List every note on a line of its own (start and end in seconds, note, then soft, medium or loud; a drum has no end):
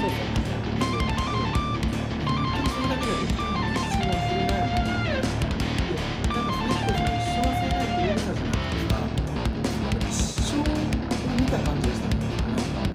0.01 0.09 F2 medium
0.07 0.21 D1 loud
0.07 0.25 D2 loud
0.07 0.26 A2 loud
0.07 0.26 D3 loud
0.07 china medium
0.25 0.39 D1 medium
0.25 0.35 D2 medium
0.25 0.35 A2 medium
0.36 0.44 D2 medium
0.36 0.44 A2 medium
0.36 kick loud
0.43 0.57 D1 medium
0.43 0.61 D2 medium
0.43 0.61 A2 medium
0.43 china medium
0.62 0.76 D1 medium
0.62 0.71 D2 medium
0.62 0.71 A2 medium
0.72 0.79 D2 medium
0.72 0.79 A2 medium
0.76 0.94 D1 medium
0.76 0.83 A2 medium
0.80 0.97 D2 medium
0.80 0.97 A2 medium
0.80 0.93 C6 loud
0.80 snare loud
0.80 china medium
0.85 1.00 A2 medium
0.93 1.00 D6 loud
0.98 1.14 D1 medium
0.98 1.07 D2 medium
0.98 1.07 A2 medium
0.98 1.09 C6 loud
0.98 kick medium
1.08 1.16 D2 medium
1.08 1.17 A2 medium
1.08 1.18 A5 medium
1.08 kick medium
1.13 1.20 D2 medium
1.13 1.20 A2 medium
1.17 1.32 D1 loud
1.17 1.34 D2 medium
1.17 1.35 A2 loud
1.17 1.27 C6 medium
1.17 kick medium
1.17 china medium
1.27 1.34 D6 loud
1.34 1.49 D1 medium
1.34 1.46 D2 medium
1.34 1.45 A2 medium
1.34 1.45 C6 loud
1.45 1.54 D2 medium
1.45 1.55 A2 medium
1.45 1.54 A5 loud
1.54 1.69 D1 loud
1.54 1.72 D2 medium
1.54 1.72 A2 medium
1.54 1.72 D6 loud
1.54 kick loud
1.54 china medium
1.71 1.85 D1 medium
1.71 1.82 D2 medium
1.71 1.82 A2 medium
1.83 1.90 D2 medium
1.83 1.91 A2 medium
1.83 kick loud
1.90 2.04 D1 medium
1.90 2.08 D2 medium
1.90 2.09 A2 medium
1.90 china medium
2.09 2.23 D1 medium
2.09 2.19 D2 medium
2.09 2.19 A2 medium
2.20 2.27 D2 medium
2.20 2.27 A2 medium
2.27 2.41 D1 medium
2.27 2.45 D2 medium
2.27 2.45 A2 medium
2.27 2.37 C6 loud
2.27 high tom medium
2.38 2.45 D6 medium
2.45 2.61 D1 medium
2.45 2.55 D2 medium
2.45 2.54 A2 medium
2.45 2.55 C6 loud
2.53 2.64 D2 medium
2.53 2.64 A2 medium
2.53 2.64 A5 loud
2.64 2.79 C2 medium
2.64 2.82 C3 medium
2.64 2.82 G3 loud
2.64 2.83 C4 loud
2.64 2.71 C6 loud
2.64 kick medium
2.64 snare loud
2.72 2.82 D6 loud
2.82 2.97 A1 medium
2.82 2.92 A2 medium
2.82 2.92 E3 medium
2.82 2.92 A3 loud
2.82 2.92 C6 medium
2.82 floor tom medium
2.91 3.00 A2 medium
2.91 3.02 E3 medium
2.91 3.01 A5 loud
3.01 3.16 D1 loud
3.01 3.19 D2 medium
3.01 3.19 A2 medium
3.01 3.19 D3 medium
3.01 3.19 D6 loud
3.01 china medium
3.01 crash loud
3.20 3.34 D1 medium
3.20 3.28 D2 medium
3.20 3.27 A2 medium
3.28 3.36 D2 medium
3.28 3.36 A2 medium
3.28 kick loud
3.37 3.53 D1 medium
3.37 3.54 D2 medium
3.37 3.55 A2 medium
3.37 3.56 D6 loud
3.37 china medium
3.56 3.71 D1 medium
3.56 3.65 D2 medium
3.56 3.64 A2 medium
3.56 3.63 C6 medium
3.63 3.73 D2 medium
3.63 3.74 A2 medium
3.63 3.76 A5 medium
3.74 3.89 D1 medium
3.74 3.92 D2 medium
3.74 3.91 A2 medium
3.74 3.84 C6 loud
3.74 snare loud
3.74 china medium
3.83 3.91 A5 loud
3.91 4.07 D1 medium
3.91 4.02 D2 medium
3.91 4.01 A2 loud
3.91 4.01 G5 medium
3.91 kick medium
4.01 4.11 D2 medium
4.01 4.11 A2 medium
4.01 4.08 F5 medium
4.01 kick medium
4.09 4.26 D1 medium
4.09 4.29 D2 medium
4.09 4.29 A2 medium
4.09 5.18 F5 loud
4.09 kick medium
4.09 china medium
4.30 4.44 D1 loud
4.30 4.39 D2 medium
4.30 4.39 A2 medium
4.40 4.48 D2 medium
4.40 4.49 A2 medium
4.49 4.63 D1 loud
4.49 4.66 D2 medium
4.49 4.66 A2 medium
4.49 kick loud
4.49 china medium
4.67 4.82 D1 medium
4.67 4.76 D2 medium
4.67 4.76 A2 medium
4.77 4.84 D2 medium
4.77 4.85 A2 medium
4.77 kick medium
4.85 4.99 D1 medium
4.85 5.02 D2 medium
4.85 5.03 A2 medium
4.85 china medium
5.05 5.18 D1 medium
5.05 5.12 D2 medium
5.05 5.11 A2 medium
5.12 5.21 D2 medium
5.12 5.21 A2 medium
5.22 5.37 D1 medium
5.22 5.39 D2 medium
5.22 5.39 A2 medium
5.22 snare loud
5.22 china medium
5.41 5.55 D1 medium
5.41 5.51 D2 medium
5.41 5.50 A2 medium
5.41 kick medium
5.51 5.59 D2 medium
5.51 5.60 A2 medium
5.51 kick medium
5.60 5.73 D#1 loud
5.60 5.77 D#2 loud
5.60 5.77 A#2 loud
5.60 5.77 D#3 loud
5.60 kick loud
5.60 china medium
5.78 5.92 F1 medium
5.78 5.86 F2 medium
5.78 5.86 C3 medium
5.78 5.87 F3 loud
5.78 kick loud
5.88 5.96 F2 medium
5.88 5.97 C3 medium
5.97 6.10 D1 loud
5.97 6.14 D2 medium
5.97 6.14 A2 loud
5.97 6.14 D3 loud
5.97 china medium
6.15 6.29 D1 medium
6.15 6.24 D2 medium
6.15 6.23 A2 medium
6.24 6.33 D2 medium
6.24 6.33 A2 medium
6.24 kick medium
6.31 6.47 D1 loud
6.31 6.50 D2 medium
6.31 6.50 A2 medium
6.31 6.49 D6 loud
6.31 china medium
6.50 6.66 D1 medium
6.50 6.60 D2 medium
6.50 6.60 A2 medium
6.50 6.59 C6 loud
6.60 6.70 D2 medium
6.60 6.70 A2 medium
6.60 6.69 A5 loud
6.69 6.84 D1 medium
6.69 6.87 D2 medium
6.69 6.87 A2 medium
6.69 6.78 C6 loud
6.69 snare loud
6.69 china medium
6.75 6.83 A5 loud
6.83 6.94 G5 medium
6.89 7.02 D1 medium
6.89 6.98 D2 medium
6.89 6.97 A2 medium
6.89 kick medium
6.95 7.06 A2 medium
6.95 7.04 F5 medium
6.95 kick medium
6.99 7.06 D2 medium
7.06 7.20 D1 loud
7.06 7.23 D2 medium
7.06 7.23 A2 loud
7.06 8.13 F5 loud
7.06 kick loud
7.06 china medium
7.26 7.39 D1 medium
7.26 7.33 D2 medium
7.26 7.33 A2 medium
7.34 7.42 D2 medium
7.34 7.42 A2 medium
7.43 7.57 D1 loud
7.43 7.60 D2 medium
7.43 7.60 A2 medium
7.43 kick loud
7.43 china medium
7.62 7.75 D1 medium
7.62 7.70 D2 medium
7.62 7.69 A2 medium
7.71 7.78 D2 medium
7.71 7.79 A2 medium
7.71 kick medium
7.80 7.93 D1 medium
7.80 7.96 D2 medium
7.80 7.96 A2 medium
7.80 china medium
7.99 8.12 D1 loud
7.99 8.07 D2 medium
7.99 8.07 A2 medium
8.08 8.16 D2 medium
8.08 8.17 A2 medium
8.17 8.30 D1 medium
8.17 8.33 D2 medium
8.17 8.34 A2 medium
8.17 snare medium
8.36 8.49 D1 loud
8.36 8.44 D2 medium
8.36 8.44 A2 loud
8.45 8.54 D2 medium
8.45 8.54 A2 medium
8.53 8.67 C2 loud
8.53 8.71 C3 loud
8.53 8.71 G3 loud
8.53 8.72 C4 loud
8.53 kick medium
8.53 mid tom loud
8.72 8.85 A1 loud
8.72 8.80 A2 medium
8.72 8.81 E3 medium
8.72 8.81 A3 loud
8.72 floor tom medium
8.82 8.90 A2 medium
8.82 8.90 E3 medium
8.89 8.98 D1 loud
8.89 8.99 D2 medium
8.89 8.99 A2 loud
8.89 kick loud
8.89 china medium
8.99 9.07 D1 medium
8.99 9.07 D2 medium
8.99 9.07 A2 medium
9.08 9.17 D1 medium
9.08 9.16 D2 medium
9.08 9.16 A2 medium
9.17 9.35 D1 medium
9.17 9.32 D2 medium
9.17 9.32 A2 medium
9.17 kick medium
9.27 china medium
9.36 9.44 A#1 loud
9.36 9.44 A#2 loud
9.36 9.44 F3 loud
9.45 9.54 D1 medium
9.45 9.53 D2 medium
9.45 9.54 A2 medium
9.45 kick medium
9.54 9.63 D1 medium
9.54 9.63 D2 medium
9.54 9.63 A2 medium
9.64 9.72 D1 medium
9.64 9.72 D2 medium
9.64 9.72 A2 medium
9.64 snare loud
9.64 china medium
9.73 9.81 D1 medium
9.73 9.82 D2 medium
9.73 9.82 A2 medium
9.82 9.90 C2 loud
9.82 9.91 C3 loud
9.82 9.91 G3 loud
9.91 10.00 D1 medium
9.91 10.00 D2 medium
9.91 10.00 A2 medium
9.91 kick medium
10.00 10.08 G#1 loud
10.00 10.09 G#2 medium
10.00 10.09 D#3 loud
10.00 kick medium
10.00 china medium
10.09 10.17 D1 medium
10.09 10.18 D2 medium
10.09 10.18 A2 medium
10.19 10.27 D1 medium
10.19 10.27 D2 medium
10.19 10.28 A2 medium
10.19 kick medium
10.27 muted picked electric bass stroke soft
10.27 muted distorted electric guitar stroke medium
10.37 10.45 D1 loud
10.37 10.45 D2 medium
10.37 10.46 A2 medium
10.37 kick loud
10.37 china medium
10.46 10.54 D1 loud
10.46 10.55 D2 loud
10.46 10.55 A2 loud
10.54 10.63 D1 medium
10.54 10.64 D2 medium
10.54 10.64 A2 medium
10.64 10.71 F1 loud
10.64 10.73 F2 loud
10.64 10.73 C3 loud
10.64 kick loud
10.72 10.81 D#1 medium
10.72 10.82 D#2 medium
10.72 10.82 A#2 loud
10.72 china medium
10.81 10.90 D1 medium
10.81 10.91 D2 medium
10.81 10.91 A2 medium
10.92 11.01 D1 medium
10.92 11.01 D2 medium
10.92 11.01 A2 medium
10.92 kick medium
11.02 11.09 D1 medium
11.02 11.10 D2 medium
11.02 11.11 A2 medium
11.10 11.19 D1 medium
11.10 11.19 D2 medium
11.10 11.19 A2 medium
11.10 snare loud
11.10 china medium
11.19 11.26 D1 medium
11.19 11.29 D2 medium
11.19 11.29 A2 medium
11.27 11.36 G1 loud
11.27 11.37 G2 loud
11.27 11.38 D3 loud
11.38 11.47 D1 medium
11.38 11.46 D2 loud
11.38 11.46 A2 loud
11.38 kick medium
11.47 11.55 D1 medium
11.47 11.56 D2 medium
11.47 11.56 A2 medium
11.47 kick medium
11.47 china medium
11.55 11.64 D1 medium
11.55 11.66 D2 medium
11.55 11.66 A2 medium
11.66 11.74 D1 medium
11.66 11.74 D2 medium
11.66 11.75 A2 medium
11.66 kick medium
11.74 11.83 D1 medium
11.74 11.83 D2 medium
11.74 11.84 A2 medium
11.84 11.92 D1 loud
11.84 11.92 D2 loud
11.84 11.93 A2 loud
11.84 kick loud
11.84 china medium
11.92 12.01 D1 medium
11.92 12.01 D2 medium
11.92 12.01 A2 medium
12.02 12.11 D1 medium
12.02 12.11 D2 medium
12.02 12.11 A2 medium
12.11 12.28 D1 medium
12.11 12.26 D2 medium
12.11 12.26 A2 medium
12.11 kick medium
12.21 china medium
12.30 12.38 A#1 medium
12.30 12.38 A#2 loud
12.30 12.39 F3 loud
12.39 12.47 D1 medium
12.39 12.47 D2 medium
12.39 12.48 A2 medium
12.39 kick medium
12.48 12.55 D1 medium
12.48 12.57 D2 medium
12.48 12.57 A2 medium
12.56 12.65 D1 medium
12.56 12.65 D2 medium
12.56 12.66 A2 medium
12.56 snare loud
12.56 china medium
12.66 12.74 D1 medium
12.66 12.75 D2 medium
12.66 12.75 A2 medium
12.74 12.83 C2 medium
12.74 12.84 C3 medium
12.74 12.84 G3 loud
12.85 12.92 D1 medium
12.85 12.92 D2 medium
12.85 12.92 A2 medium
12.85 kick medium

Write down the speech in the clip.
そうそうオリジナルでね。そう。で本当にそれだけだけど多分僕一生忘れないもんねあれはなんか、うん。でなんかそれってその一生忘れないって大げさじゃなくてさそのなんか一生を見た感じがしたのよ。そのなんか、うん。